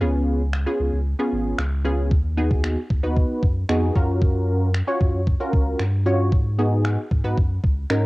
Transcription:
0.01 C#2 B3 C#4 F4 G#4
0.53 finger snap
0.66 B3 C#4 F4 G#4
0.80 C#2
0.93 C#2
1.19 B3 C#4 F4 G#4
1.32 G#1
1.58 C#2, finger snap
1.85 B3 C#4 F4 G#4
2.11 D#2, kick
2.37 B3 D#4 F#4 G#4
2.51 kick
2.64 finger snap
2.90 D#2, kick
3.03 D#2 B3 D#4 F#4 B4
3.17 kick
3.43 F#2, kick
3.69 F2 B3 D#4 F#4 G#4, finger snap
3.95 F#2 C#4 F4 F#4 A#4, kick
4.22 kick
4.74 finger snap
4.87 C#4 F4 F#4 C#5
5.01 F#2, kick
5.14 F#2
5.27 kick
5.40 C#4 F4 F#4 A#4
5.53 C#2, kick
5.79 G2, finger snap
6.06 C#4 F4 F#4 C#5
6.32 G#2, kick
6.58 B3 D#4 F#4 G#4
6.85 finger snap
7.11 G#2, kick
7.24 G#2 B3 D#4 F#4 B4
7.38 F#2, kick
7.64 C#2, kick
7.90 G#2 C#4 D#4 F#4 A#4, finger snap

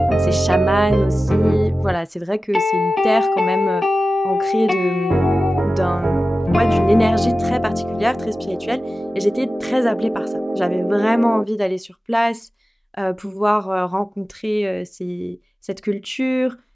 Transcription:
Already playing: G3 C4 D#4 A4 F5
0.08 F1 A3 C4 D#4 G4 A4 D#5
0.13 D#3
0.47 C4 D#4 G4 A4
0.53 D#5
0.89 C2 C4 D#4 G4 A4
0.93 C5
1.28 F1 F3 A3 C4 D#4 G4 A4
2.55 A4
2.97 G4
3.38 A4
3.82 G4
4.69 F#4
5.10 F#1 A#3 C#4 E4 G#4 A#4
5.57 C#4 E4 G#4 A#4 A#5
5.81 F#5
6.02 F#1 C#4 E4 G#4 A#4 E5
6.47 F1 F3 C4 D#4
6.52 A3 C4 D#4 F4 G4 A4
6.61 D#4
6.66 G4

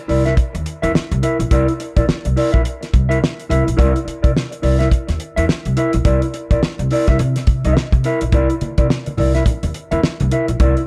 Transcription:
0.08 C2 E4 A#4 D5, open hi-hat
0.25 E4 A#4 E5, snare, closed hi-hat
0.36 muted clean electric guitar stroke, muted upright bass stroke, kick, closed hi-hat
0.53 D#2, muted clean electric guitar stroke, closed hi-hat
0.66 closed hi-hat
0.82 E2 E4 A#4 E5, closed hi-hat
0.95 muted upright bass stroke, snare
1.11 C2, closed hi-hat
1.23 E4 A#4 E5, closed hi-hat
1.39 A#1, muted clean electric guitar stroke, closed hi-hat
1.51 C2 E4 A#4 D5, kick, closed hi-hat
1.68 muted clean electric guitar stroke, closed hi-hat
1.80 muted clean electric guitar stroke, closed hi-hat
1.96 A#1 E4 A#4 D5, kick, closed hi-hat
2.07 muted clean electric guitar stroke, muted upright bass stroke, snare
2.25 C2, muted clean electric guitar stroke, closed hi-hat
2.36 E4 A#4 D5, open hi-hat
2.52 A#1 E4 A#4 E5, kick
2.64 muted clean electric guitar stroke, closed hi-hat
2.81 muted clean electric guitar stroke, snare, closed hi-hat
2.93 C2, kick, closed hi-hat
3.09 E4 A#4 E5, closed hi-hat
3.21 muted clean electric guitar stroke, snare
3.40 closed hi-hat
3.49 C2 E4 A#4 E5, closed hi-hat
3.66 A#1, muted clean electric guitar stroke, closed hi-hat
3.77 C2 E4 A#4 D5, kick, closed hi-hat
3.94 muted clean electric guitar stroke, closed hi-hat
4.05 muted clean electric guitar stroke, muted upright bass stroke, closed hi-hat
4.22 C3 E4 A#4 D5, kick, closed hi-hat
4.33 muted clean electric guitar stroke, snare
4.51 muted clean electric guitar stroke, closed hi-hat
4.62 C2 E4 A#4 D5, open hi-hat
4.79 E4 A#4 E5, snare, closed hi-hat
4.91 muted clean electric guitar stroke, kick, closed hi-hat
5.07 D#2, muted clean electric guitar stroke, snare, closed hi-hat
5.20 closed hi-hat
5.36 E2 E4 A#4 E5, closed hi-hat
5.48 muted clean electric guitar stroke, muted upright bass stroke, snare
5.65 C2, closed hi-hat
5.77 E4 A#4 E5, closed hi-hat
5.93 A#1, muted clean electric guitar stroke, closed hi-hat
6.05 C2 E4 A#4 D5, kick, closed hi-hat
6.22 muted clean electric guitar stroke, closed hi-hat
6.34 muted clean electric guitar stroke, closed hi-hat
6.51 A#1 E4 A#4 D5, kick, closed hi-hat
6.62 muted upright bass stroke, snare
6.79 C2, muted clean electric guitar stroke, closed hi-hat
6.91 E4 A#4 D5, open hi-hat
7.07 C2 E4 A#4 E5, kick, snare, closed hi-hat
7.19 C3, muted clean electric guitar stroke, closed hi-hat
7.36 muted clean electric guitar stroke, snare, closed hi-hat
7.47 C3, kick, closed hi-hat
7.64 C2 E4 A#4 E5, closed hi-hat
7.77 muted clean electric guitar stroke, snare
7.92 C3, kick, closed hi-hat
8.04 E4 A#4 E5, closed hi-hat
8.21 A#1, muted clean electric guitar stroke, closed hi-hat
8.32 C2 E4 A#4 D5, kick, closed hi-hat, low conga
8.50 muted clean electric guitar stroke, closed hi-hat
8.61 muted upright bass stroke, muted clean electric guitar stroke, closed hi-hat, high conga
8.78 C3 E4 A#4 D5, kick, closed hi-hat
8.89 muted clean electric guitar stroke, snare, muted conga
9.06 muted clean electric guitar stroke, closed hi-hat, high conga
9.17 C2 E4 A#4 D5, open hi-hat, high conga, low conga
9.35 E4 A#4 E5, snare, closed hi-hat
9.46 muted clean electric guitar stroke, muted upright bass stroke, kick, closed hi-hat, muted conga, low conga
9.63 D#2, muted clean electric guitar stroke, closed hi-hat, muted conga
9.74 closed hi-hat
9.91 E2 E4 A#4 E5, closed hi-hat, high conga
10.03 muted clean electric guitar stroke, muted upright bass stroke, snare
10.20 C2, closed hi-hat, high conga
10.31 E4 A#4 E5, closed hi-hat
10.48 A#1, muted clean electric guitar stroke, closed hi-hat
10.60 C2 E4 A#4 D5, kick, closed hi-hat, muted conga, low conga
10.77 muted clean electric guitar stroke, closed hi-hat, muted conga

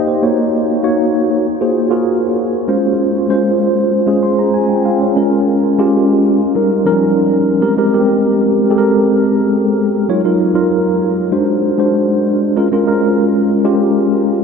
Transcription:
Already playing: A#3 D#4 G4 C5 D5 D#5 F5 G5
0.08 C5
0.22 A#3 D#4 F#4 C#5
0.83 A#3 D#4 F#4 C#5
1.61 A#3 F4 F#4 G#4 C5
1.90 A#3 F4 F#4 G#4 A#4
2.68 G#3 C#4 F4 C5
3.29 G#3 C#4 F4 C5
4.06 G#3 C#4 F4 G#4
4.23 C6
4.39 A#5
4.54 G#5
4.69 G5
4.85 F5
5.01 C#5
5.16 G#3 C#4 F4 A#4
5.78 G#3 C#4 F4 G4
6.55 G3 C#4 D#4 A#4
6.85 F3 C#4 D#4 A#4
6.92 G3
7.61 G#3 C4 G4 A#4
7.77 G#3 C4 G4 A#4
7.93 G#3 B3 G4 A#4
8.00 C4
8.70 G#3 C4 G4 A4
8.78 A#4
10.09 F#3 D#4 F4 C#5
10.24 F#3 D#4 F4 A#4
10.54 F#3 D#4 F4 A#4
11.32 G#3 D4 F#4 C5
11.78 G#3 D4 F#4 C5
12.56 G#3 C#4 F4 A#4
12.72 G#3 C#4 F4 A#4
12.87 G#3 C#4 F4 A#4
13.64 G#3 C#4 F4 G4

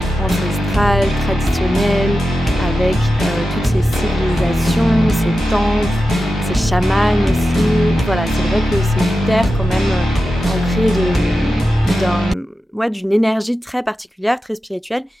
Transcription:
0.02 D1 D2 A2, snare, crash
0.29 G1 G2 D3 G3, snare, crash
0.74 D1 D2 A2, kick, crash
1.01 D1 D2 A2 D3, crash
1.46 E1 E2 B2 E3, kick, crash
1.73 F1 F2 C3 F3, snare, crash
2.20 crash
2.47 D1 D2 A2 D3, kick, crash
2.92 D1 D2 A2, crash
3.19 G1 G2 D3 G3, snare, crash
3.64 D1 D2 A2, kick, crash
3.92 D1 D2 A2 D3, crash
4.37 E1 E2 B2 E3, kick, crash
4.65 snare, crash
5.09 A1 A2 E3 A3, kick, crash
5.38 D1 D2 A2 D3, crash
5.82 D1 D2 A2, crash
6.09 G1 G2 D3 G3, snare, crash
6.54 D1 D2 A2, kick, snare, crash
6.81 D1 D2 A2 D3, crash
7.26 E1 E2 B2 E3, kick, crash
7.54 snare, crash
7.99 A1 A2 E3 A3, kick, crash
8.26 D1 D2 A2 D3, crash
8.70 D1 D2 A2, snare, crash
8.98 G1 G2 D3 G3, snare, crash
9.43 D1 D2 A2, kick, crash
9.70 D1 D2 A2 D3, crash
10.16 E1 E2 B2 E3, kick, crash
10.43 F1 F2 C3 F3, snare, crash
10.88 crash
11.14 D1 D2 A2 D3, kick, crash
11.60 D1 D2 A2, crash
11.87 G1 G2 D3 G3, snare, crash

